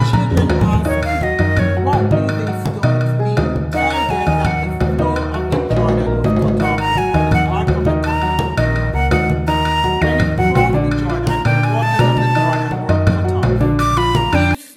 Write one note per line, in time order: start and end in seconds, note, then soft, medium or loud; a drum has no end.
0.00 0.29 A#2 loud
0.00 0.30 D3 medium
0.00 0.30 G#3 medium
0.00 0.30 C#4 medium
0.00 0.13 B5 loud
0.00 high conga medium
0.13 0.72 A#5 loud
0.13 low conga medium
0.13 high timbale medium
0.31 0.48 F2 medium
0.31 0.47 D3 medium
0.31 0.47 G#3 soft
0.31 0.48 C#4 medium
0.37 low conga medium
0.49 1.33 D#2 medium
0.49 high timbale medium
0.49 low timbale medium
0.61 low conga loud
0.73 low conga loud
0.85 1.15 D#3 medium
0.85 1.15 D#4 medium
0.85 1.03 C#5 medium
0.85 1.15 D#5 medium
0.85 high conga soft
0.85 high timbale medium
1.03 1.25 F5 medium
1.03 high conga soft
1.03 high timbale medium
1.21 1.36 F#3 medium
1.21 1.36 F#4 medium
1.21 1.60 D#5 medium
1.21 1.37 F#5 medium
1.21 high conga medium
1.21 low timbale medium
1.39 1.89 F#2 loud
1.39 1.69 D#3 medium
1.39 1.69 D#4 medium
1.39 1.69 D#5 medium
1.39 high timbale medium
1.57 1.76 C#5 medium
1.57 high conga soft
1.57 low conga medium
1.57 high timbale medium
1.75 2.05 F#3 medium
1.75 2.06 F#4 medium
1.75 2.06 F#5 medium
1.75 high conga soft
1.93 2.77 G#2 medium
1.93 high conga medium
1.93 high timbale medium
1.93 low timbale medium
2.11 2.41 D#3 medium
2.11 2.41 D#4 medium
2.11 2.41 D#5 medium
2.11 high conga medium
2.29 high conga soft
2.29 high timbale medium
2.47 2.77 F#3 medium
2.47 2.77 F#4 medium
2.47 2.77 F#5 medium
2.47 high conga soft
2.47 high timbale medium
2.65 high conga medium
2.65 low timbale medium
2.83 3.33 B2 loud
2.83 3.13 D#3 medium
2.83 3.13 D#4 medium
2.83 3.13 D#5 medium
2.83 high conga soft
2.83 high timbale medium
3.01 high conga soft
3.01 high timbale medium
3.19 3.34 G#3 medium
3.19 3.34 G#4 medium
3.19 3.34 G#5 medium
3.19 high conga soft
3.37 4.21 D#2 medium
3.37 3.66 D#4 medium
3.37 3.66 D#5 medium
3.37 3.67 D#6 medium
3.37 high conga medium
3.37 high timbale medium
3.37 low timbale medium
3.56 high conga medium
3.73 4.03 D#3 medium
3.73 4.03 D#4 medium
3.73 4.03 D#5 medium
3.73 3.91 F#5 medium
3.73 high conga soft
3.73 high timbale medium
3.90 4.12 A#5 loud
3.90 high conga soft
3.90 high timbale medium
4.09 4.24 F#3 medium
4.09 4.24 F#4 medium
4.09 4.24 F#5 medium
4.09 4.48 G#5 medium
4.09 high conga medium
4.09 low timbale medium
4.27 4.77 D#2 medium
4.27 4.56 D#3 medium
4.27 4.56 D#4 medium
4.27 4.57 D#5 medium
4.27 high timbale medium
4.44 4.63 F#5 medium
4.44 high conga soft
4.44 low conga medium
4.44 high timbale medium
4.63 4.92 F#3 medium
4.63 4.92 F#4 medium
4.63 4.92 F#5 medium
4.63 high conga soft
4.80 5.64 D#2 medium
4.80 high conga medium
4.80 high timbale medium
4.80 low timbale medium
4.99 5.28 D#3 medium
4.99 5.28 D#4 medium
4.99 5.28 D#5 medium
4.99 high conga medium
5.16 high conga soft
5.16 high timbale medium
5.34 5.64 F#3 medium
5.34 5.64 F#4 medium
5.34 5.64 F#5 medium
5.34 high conga soft
5.34 high timbale medium
5.52 high conga medium
5.52 high timbale medium
5.70 6.04 A#1 medium
5.70 6.00 D#3 medium
5.70 6.00 D#4 medium
5.70 6.00 D#5 medium
5.70 high conga soft
5.76 low timbale medium
5.88 high conga soft
5.88 low timbale medium
6.00 high timbale medium
6.06 6.23 A#1 medium
6.06 6.21 A#3 medium
6.06 6.21 A#4 medium
6.06 6.21 A#5 medium
6.06 high conga soft
6.24 7.08 G#1 medium
6.24 6.54 D#4 medium
6.24 6.54 D#5 medium
6.24 6.54 D#6 medium
6.24 high conga medium
6.24 low timbale medium
6.36 low timbale medium
6.42 high conga medium
6.48 low timbale medium
6.60 6.89 D#3 medium
6.60 6.90 D#4 medium
6.60 6.90 D#5 medium
6.60 6.78 F#5 medium
6.60 high conga soft
6.60 high timbale medium
6.78 6.99 A#5 loud
6.78 high conga soft
6.78 high timbale medium
6.95 7.11 F#3 medium
6.95 7.11 F#4 medium
6.95 7.11 F#5 medium
6.95 7.33 G#5 medium
6.95 high conga medium
6.95 low timbale medium
7.14 7.64 D#2 medium
7.14 7.43 D#3 medium
7.14 7.44 D#4 medium
7.14 7.44 D#5 medium
7.14 high timbale medium
7.31 7.44 F#5 medium
7.31 high conga soft
7.31 low conga medium
7.31 high timbale medium
7.50 7.80 F#3 medium
7.50 7.80 F#4 medium
7.50 7.80 F#5 medium
7.50 high conga soft
7.67 8.52 D#2 medium
7.67 high conga medium
7.67 high timbale medium
7.67 low timbale medium
7.85 8.16 D#3 medium
7.85 8.16 D#4 medium
7.85 8.16 D#5 medium
7.85 high conga medium
8.03 8.55 A#5 medium
8.03 high conga soft
8.03 high timbale medium
8.21 8.51 F#3 medium
8.21 8.52 F#4 medium
8.21 8.52 F#5 medium
8.21 high conga soft
8.21 high timbale medium
8.39 high conga medium
8.39 low timbale medium
8.57 8.91 A#1 loud
8.57 8.87 D#3 medium
8.57 8.87 D#4 medium
8.57 8.87 D#5 medium
8.57 8.92 D#5 medium
8.57 high conga soft
8.57 high timbale loud
8.75 high conga soft
8.75 high timbale medium
8.93 9.10 C#2 medium
8.93 9.08 A#3 medium
8.93 9.09 A#4 medium
8.93 9.10 F#5 medium
8.93 9.09 A#5 medium
8.93 high conga soft
9.11 9.95 D#2 medium
9.11 9.41 D#4 medium
9.11 9.41 D#5 medium
9.11 9.28 F#5 medium
9.11 9.41 D#6 medium
9.11 high conga medium
9.11 high timbale loud
9.11 low timbale medium
9.29 high conga medium
9.47 9.77 D#3 medium
9.47 9.77 D#4 medium
9.47 9.78 D#5 medium
9.47 10.03 A#5 loud
9.47 high conga soft
9.47 high timbale medium
9.65 high conga soft
9.65 high timbale medium
9.84 9.98 F#3 medium
9.84 9.98 F#4 medium
9.84 9.99 F#5 medium
9.84 high conga medium
9.84 low timbale medium
10.01 10.52 D#2 medium
10.01 10.31 D#3 medium
10.01 10.32 D#4 medium
10.01 10.37 D#5 medium
10.01 10.32 D#5 medium
10.01 high timbale medium
10.20 high conga soft
10.20 low conga medium
10.20 high timbale medium
10.37 10.67 F#3 medium
10.37 10.67 F#4 medium
10.37 10.54 F#5 medium
10.37 10.68 F#5 medium
10.37 high conga soft
10.37 low conga medium
10.55 11.40 A#1 medium
10.55 10.67 F#5 medium
10.55 high conga medium
10.55 high timbale medium
10.55 low timbale medium
10.73 11.03 D3 medium
10.73 11.03 D4 medium
10.73 11.04 D5 medium
10.73 high conga medium
10.91 high timbale medium
11.09 11.39 F3 medium
11.09 11.39 F4 medium
11.09 11.39 F5 medium
11.09 high conga soft
11.09 high timbale medium
11.27 11.45 A#5 medium
11.27 high conga medium
11.27 low timbale medium
11.45 11.95 A#2 loud
11.45 11.75 D3 medium
11.45 11.75 D4 medium
11.45 11.75 D5 medium
11.45 11.66 G5 medium
11.45 high conga soft
11.45 high timbale medium
11.63 11.84 G#5 medium
11.63 high conga soft
11.63 high timbale medium
11.81 11.96 G#3 medium
11.81 11.97 G#4 medium
11.81 11.97 G#5 medium
11.81 12.02 A5 loud
11.81 high conga soft
11.99 12.83 B2 medium
11.99 12.29 D4 medium
11.99 12.30 D5 medium
11.99 12.19 A#5 medium
11.99 12.30 D6 medium
11.99 high conga medium
11.99 high timbale medium
11.99 low timbale medium
12.17 12.71 A5 loud
12.17 high conga medium
12.35 12.65 D#3 medium
12.35 12.65 D#4 medium
12.35 12.65 D#5 medium
12.35 high conga soft
12.35 high timbale medium
12.53 high conga soft
12.53 high timbale medium
12.71 12.86 F#3 medium
12.71 12.86 F#4 medium
12.71 12.86 F#5 medium
12.71 high conga soft
12.71 low timbale medium
12.89 13.39 F#2 loud
12.89 13.18 D#3 medium
12.89 13.19 D#4 medium
12.89 13.19 D#5 medium
12.89 high timbale medium
13.07 high conga soft
13.07 low conga medium
13.07 high timbale medium
13.24 13.54 F#3 medium
13.24 13.54 F#4 medium
13.24 13.54 F#5 medium
13.24 high conga soft
13.42 14.27 A#1 medium
13.42 high conga medium
13.42 high timbale medium
13.42 low timbale medium
13.60 13.90 D3 medium
13.60 13.90 D4 medium
13.60 13.90 D5 medium
13.60 high conga medium
13.79 13.99 D6 loud
13.79 high conga soft
13.79 high timbale medium
13.97 14.26 F3 medium
13.97 14.26 F4 medium
13.97 14.27 F5 medium
13.97 14.18 B5 loud
13.97 high conga soft
13.97 high timbale medium
14.15 14.36 A#5 medium
14.15 high conga medium
14.15 low timbale medium
14.32 14.55 F2 loud
14.32 14.55 D3 medium
14.32 14.55 D4 medium
14.32 14.55 D5 medium
14.32 14.55 G5 medium
14.32 high conga soft
14.32 high timbale medium
14.51 high conga soft
14.51 high timbale medium